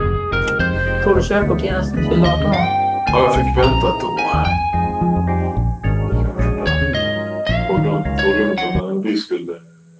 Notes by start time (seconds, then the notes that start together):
Already playing: G#4
0.04 F1
0.19 muted fingered electric bass stroke
0.31 F1 G#3 C4 D#4 F4 G4 A#4
0.46 muted fingered electric bass stroke
0.59 F2 C5
0.74 F1
0.86 G#3 C4 D#4 F4 G4
1.15 E1
1.40 D2 G#3 B3 D4 E4 F#4
1.69 C#2 D5
1.96 D2 G#3 B3 D4 E4 G#4 B5
2.25 D#2 D#5
2.40 D#3
2.51 G2 A#3 C4 D4 F4 G4 G5
3.06 D2 A#3 C4 D4 F4 A4 G#5
3.35 C2
3.61 A#1 A#3 C4 D#4 E4 G#4 A#5
4.16 A#3 C4 D#4 E4 G#4 G#5
4.33 D#2
4.45 F2 G#5
4.61 muted fingered electric bass stroke
4.73 F2 G#3 C4 D#4 F4 G#4
4.89 muted fingered electric bass stroke
5.01 F3
5.16 F2
5.28 G3 C4 D#4 F4 G4
5.57 A#1
5.84 G#1 G#3 C#4 D4 F#4 A#4
6.12 A#1
6.38 A#1 G#3 C#4 D4 F#4 G#4
6.54 muted fingered electric bass stroke
6.67 D#2 C#5
6.81 D#3
6.93 G#2 F#3 C#4 D#4 F4 A#4 D#5
7.47 A#1 F#3 C#4 D#4 F4 F5
7.51 A#4
7.77 D#3
8.05 C#2 F#3 C#4 D#4 F4 A#4
8.19 C#5
8.58 F#3 C#4 D#4 F4 C5 F#5
8.75 D#2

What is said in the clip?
Tog du körkort genast när du fyllde 18 år? Ja, jag fick vänta ett år. Fick jag vänta. På grund, på grund av när vi skulle